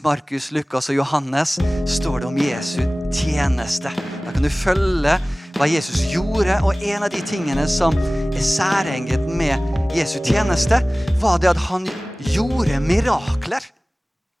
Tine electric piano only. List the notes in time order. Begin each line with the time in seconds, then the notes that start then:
1.57 F3 C4
1.62 G#4 D#5
2.75 F3 C4
2.79 G#4 D#5
5.93 F3 C4
5.97 G#4 D5
6.05 D#5
7.51 F3 C4
7.55 G#4 D#5
7.90 D#3 C#4
7.95 F#4 D#5
8.01 G4
9.08 D#3 C#4
9.12 G4 D#5
9.50 F5 A#5
9.73 C#5 G5
9.90 A#4 D#5
10.14 G4 C#5
10.25 B2 B3
10.29 A4 C#5
10.38 D5
12.23 C#3 A#3
12.27 G#4 C5